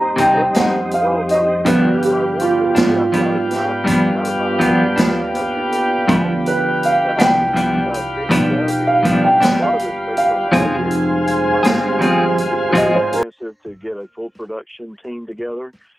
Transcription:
Already playing: upright bass D#2, tonewheel organ G3 C4 D#4, grand piano A#5
0.16 clean electric guitar C3 G3 C4 D#4, kick, closed hi-hat
0.20 grand piano G5
0.54 upright bass F2, clean electric guitar G3 C4 D#4, grand piano F#5, snare, closed hi-hat
0.91 grand piano F5, closed hi-hat
1.29 grand piano D#5, closed hi-hat
1.64 clean electric guitar G2 F3 B3 D4, upright bass G2, grand piano D3 F3 B3 B4, tonewheel organ B3 D4 F4 G4, horn section B4 F5 G5, kick, closed hi-hat
2.02 grand piano G4, closed hi-hat
2.40 grand piano F4, closed hi-hat
2.75 upright bass G#2, clean electric guitar F3 B3 D4, grand piano F4, snare, closed hi-hat
3.12 clean electric guitar G2 F3 B3 D4, closed hi-hat
3.51 snare, closed hi-hat
3.84 clean electric guitar G2 F3 B3 D4, upright bass G2, kick, closed hi-hat
4.25 closed hi-hat
4.59 clean electric guitar G2 F3 B3 D4, kick, closed hi-hat
4.96 upright bass D#2, clean electric guitar F3 B3 D4, snare, closed hi-hat
5.35 closed hi-hat
5.72 closed hi-hat
6.08 upright bass D2, clean electric guitar G2 F3 B3 D4, grand piano D3 F3 B3, tonewheel organ D4 F4 G4 B4, kick, closed hi-hat
6.46 grand piano B4, closed hi-hat
6.83 grand piano F5, closed hi-hat
7.18 upright bass C2, clean electric guitar B3 D4, grand piano F#5, snare, closed hi-hat
7.22 clean electric guitar F3, grand piano G5
7.54 clean electric guitar G2 F3 B3 D4, closed hi-hat
7.94 closed hi-hat
8.29 upright bass B1, clean electric guitar G2 F3 B3 D4, kick, closed hi-hat
8.68 closed hi-hat
8.87 grand piano F5
9.03 clean electric guitar G2 F3 B3 D4, kick, closed hi-hat
9.24 grand piano G5
9.40 upright bass G1, clean electric guitar F3 B3 D4, snare, closed hi-hat
9.62 grand piano F5
9.79 closed hi-hat
10.17 grand piano F5, closed hi-hat
10.51 upright bass F1, clean electric guitar F3 C4 F4 G#4, grand piano F3 G#3 C4, tonewheel organ G#3 C4 F4 G#4, horn section C5 G#5, kick, closed hi-hat
10.91 closed hi-hat
11.27 closed hi-hat
11.63 upright bass G1, clean electric guitar C4 F4 G#4, snare, closed hi-hat
11.99 clean electric guitar F3 C4 F4 G#4, grand piano F3 G#3 C4, closed hi-hat
12.38 closed hi-hat
12.73 upright bass G#1, clean electric guitar F3 C4 F4 G#4, kick, closed hi-hat
12.77 grand piano D#5
12.96 grand piano C5
13.13 grand piano A#4, closed hi-hat

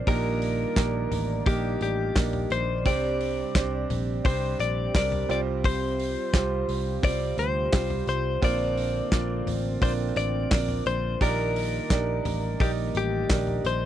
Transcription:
Already playing: analog synth pad D5
0.07 picked electric bass A#1, grand piano A#2 A#3 D4 D#4 G4 A#4, analog synth pad D#3 G3, clean electric guitar A#4, kick, hi-hat pedal, open hi-hat
0.42 hi-hat pedal, open hi-hat
0.76 picked electric bass A#1, grand piano A#3 D4 D#4 G4 A#4, kick, snare, clap, hi-hat pedal, open hi-hat
1.11 picked electric bass A1, floor tom, hi-hat pedal, open hi-hat
1.46 picked electric bass A#1, grand piano A#3 D4 D#4 G4 A#4, clean electric guitar G4, kick, hi-hat pedal, open hi-hat
1.81 picked electric bass A1, clean electric guitar G4, hi-hat pedal, open hi-hat
2.16 picked electric bass A#1, grand piano A#3 D4 D#4 G4 A#4, kick, snare, clap, hi-hat pedal, open hi-hat
2.33 floor tom
2.50 picked electric bass A#1, clean electric guitar C5, hi-hat pedal, open hi-hat
2.85 picked electric bass C2, grand piano C3 G3 C4 D4 G4 C5, analog synth pad C3 C4 G4, clean electric guitar D5, kick, hi-hat pedal, open hi-hat
3.20 hi-hat pedal, open hi-hat
3.55 picked electric bass C2, grand piano G3 C4 D4 G4 C5, kick, snare, clap, hi-hat pedal, open hi-hat
3.90 picked electric bass A#1, floor tom, hi-hat pedal, open hi-hat
4.24 picked electric bass C2, grand piano G3 C4 D4 G4 C5, clean electric guitar C5, kick, hi-hat pedal, open hi-hat
4.59 picked electric bass A#1, clean electric guitar D5, hi-hat pedal, open hi-hat
4.94 picked electric bass C2, grand piano G3 C4 D4 G4 A#4, clean electric guitar D5, kick, snare, clap, hi-hat pedal, open hi-hat
5.12 floor tom
5.29 picked electric bass C2, grand piano C3 G3 C4 F4 G4 C5, analog synth pad F4, clean electric guitar D5, hi-hat pedal, open hi-hat
5.64 clean electric guitar C5, kick, hi-hat pedal, open hi-hat
5.99 hi-hat pedal, open hi-hat
6.33 picked electric bass C2, grand piano G3 C4 F4 G4 C5, kick, snare, clap, hi-hat pedal, open hi-hat
6.68 picked electric bass C2, hi-hat pedal, open hi-hat
7.03 picked electric bass C2, grand piano G3 C4 F4 G4 C5, clean electric guitar D5, kick, hi-hat pedal, open hi-hat
7.38 picked electric bass D2, clean electric guitar C5, hi-hat pedal, open hi-hat
7.72 picked electric bass C2, grand piano G3 C4 F4 G4 C5, kick, snare, clap, hi-hat pedal, open hi-hat
7.90 floor tom
8.07 picked electric bass C2, clean electric guitar C5, hi-hat pedal, open hi-hat
8.42 picked electric bass A#1, grand piano A#2 F3 C4 D4 F4 A#4 C5, analog synth pad D3 A#3 C4, clean electric guitar D5, kick, hi-hat pedal, open hi-hat
8.77 hi-hat pedal, open hi-hat
9.12 picked electric bass A#1, grand piano C4 D4 F4 A#4 D5, kick, snare, clap, hi-hat pedal, open hi-hat
9.47 picked electric bass A1, floor tom, hi-hat pedal, open hi-hat
9.81 picked electric bass A#1, grand piano C4 D4 F4 A#4 D5, clean electric guitar C5, kick, hi-hat pedal, open hi-hat
10.16 picked electric bass A1, clean electric guitar D5, hi-hat pedal, open hi-hat
10.51 picked electric bass A#1, grand piano C4 D4 F4 A#4 D5, kick, snare, clap, hi-hat pedal, open hi-hat
10.69 floor tom
10.86 picked electric bass A#1, clean electric guitar C5, hi-hat pedal, open hi-hat
11.20 picked electric bass A#1, grand piano A#2 A#3 D4 D#4 G4 A#4 D5, analog synth pad D#3 G3 A#3, clean electric guitar A#4, kick, hi-hat pedal, open hi-hat
11.56 hi-hat pedal, open hi-hat
11.90 picked electric bass A#1, grand piano D4 D#4 G4 A#4 D5, kick, snare, clap, hi-hat pedal, open hi-hat
12.25 picked electric bass A1, floor tom, hi-hat pedal, open hi-hat
12.60 picked electric bass A#1, grand piano D#4 G4 A#4 D5 D#5, clean electric guitar G4, kick, hi-hat pedal, open hi-hat
12.95 picked electric bass A1, clean electric guitar G4, hi-hat pedal, open hi-hat
13.29 picked electric bass A#1, grand piano D4 D#4 G4 A#4 D5, kick, snare, clap, hi-hat pedal, open hi-hat
13.47 floor tom
13.64 picked electric bass A#1, clean electric guitar C5, hi-hat pedal, open hi-hat

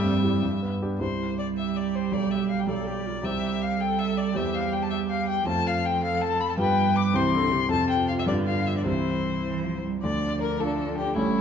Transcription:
Already playing: grand piano G2, viola G3, cello G3, violin E5
0.03 grand piano C4
0.23 grand piano E4 G4
0.43 grand piano G2
0.63 grand piano B3
0.82 grand piano D4 G4
0.99 grand piano C2 G3 E4 G4, cello G3, violin C5
1.39 violin D5
1.57 viola G4, violin E5
1.76 violin D5
1.95 violin C5
2.11 grand piano B1 G3 G4, violin D5
2.31 violin E5
2.49 violin F5
2.59 violin G5
2.67 grand piano B1 G3 G4, viola A4, violin D5
2.86 viola G4
3.06 viola F4
3.23 grand piano C2 G3 G4 C5, cello G3, viola G4, violin E5
3.62 violin F5
3.79 viola A4, violin G5
3.99 violin E5
4.18 violin D5
4.34 grand piano E2 G3 G4 C5, viola G4, violin E5
4.54 violin F5
4.72 violin G5
4.83 violin A5
4.91 violin E5
5.09 violin F5
5.28 violin G5
5.45 grand piano F2 A3 F4 C5, cello F3, viola F4, violin A5
5.67 violin F5
5.85 violin G5
6.03 viola A4, violin F5
6.21 violin A5
6.40 violin B5
6.50 violin A5
6.57 grand piano G2 B3 F4 G4, cello G3, viola B4, violin G5
6.96 violin D6
7.14 grand piano C2 C4 E4 G4, cello E3, viola C5, violin C6
7.34 cello D3, viola A4
7.51 cello C3, viola G4
7.69 grand piano F2 C4 F4 A4, cello C3, viola F4, violin A5
7.90 violin G5
8.08 violin F5
8.19 violin E5
8.26 grand piano G2 B3 D4 G4, cello D3, violin D5
8.47 violin F5
8.67 violin E5
8.77 violin D5
8.84 grand piano C2 C4 E4 G4, cello E3, viola E4, violin C5
9.44 cello E3
9.64 cello F3
9.84 cello G3
10.03 grand piano D2 D3, cello F3, viola D4, violin D5
10.42 violin A#4
10.60 grand piano A3 D4 F4, violin A4
10.98 violin G4
11.15 grand piano A1 A2 A3 C#4 G4, cello G3, viola C#4, violin E4

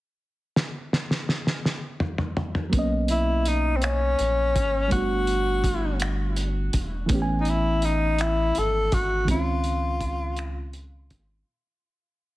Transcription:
0.56 snare
0.93 snare
1.11 snare
1.29 snare
1.47 snare
1.65 snare
2.00 mid tom
2.18 mid tom
2.37 mid tom
2.55 mid tom
2.69 reed electric piano F#3 A#3, kick, closed hi-hat
2.74 analog synth bass B1, reed electric piano B3 C#4
2.79 reed electric piano D#5
3.08 tenor saxophone E4, closed hi-hat
3.45 tenor saxophone D#4, closed hi-hat
3.77 tenor saxophone C4
3.82 tenor saxophone C#4, finger snap, closed hi-hat
4.19 analog synth bass A#1, closed hi-hat
4.56 analog synth bass G#1, kick, closed hi-hat
4.88 reed electric piano G3 A3, kick, closed hi-hat
4.92 analog synth bass G1, reed electric piano B3 D4, tenor saxophone F#4
4.97 reed electric piano F#4
5.27 closed hi-hat
5.64 kick, closed hi-hat
6.00 finger snap, closed hi-hat
6.36 closed hi-hat
6.73 analog synth bass E1, kick, closed hi-hat
7.06 reed electric piano E3 A3, kick, closed hi-hat
7.10 analog synth bass A1, reed electric piano B3 C#4
7.15 reed electric piano G4
7.22 reed electric piano G#5
7.40 tenor saxophone D#4
7.45 closed hi-hat
7.49 tenor saxophone E4
7.82 tenor saxophone D#4, closed hi-hat
8.18 tenor saxophone E4, finger snap, closed hi-hat
8.55 analog synth bass G#1, tenor saxophone A4, closed hi-hat
8.92 analog synth bass G#1, tenor saxophone F#4, kick, closed hi-hat
9.25 reed electric piano D#3 G#3, kick, closed hi-hat
9.29 analog synth bass C#2, reed electric piano C4 C#4, tenor saxophone F4
9.34 reed electric piano F4
9.64 closed hi-hat
10.01 kick, closed hi-hat
10.37 finger snap, closed hi-hat
10.73 closed hi-hat
11.10 analog synth bass G#1, kick, closed hi-hat

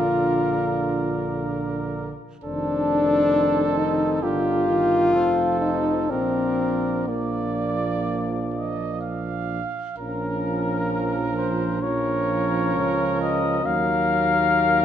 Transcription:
Already playing: bass trombone A#1, trombone D3, french horn F4, trumpet A#4, cornet D5
2.44 bass trombone F1, trombone D#3, french horn D4, trumpet A4, cornet C5
3.78 french horn D#4
4.23 bass trombone G1, trombone D3, french horn F4, trumpet G4, cornet A#4
4.68 trombone D#3
5.13 bass trombone F1, trombone F3, trumpet A4, cornet C5
5.61 french horn D#4
6.10 bass trombone A#1, trombone F3, french horn C4, trumpet A#4, cornet D5
7.08 trombone F3, french horn A#3, trumpet D5, cornet D5
8.54 trumpet D#5
9.01 trumpet F5
9.97 bass trombone A#1, trombone F3, french horn C#4, cornet A#4, trumpet A#4
11.37 cornet C5
11.82 trombone F3, french horn C#4, trumpet A#4, cornet C#5
12.74 bass trombone C#2
13.21 cornet D#5
13.64 bass trombone D#2, trombone F#3, french horn A#3, trumpet A#4, cornet F5

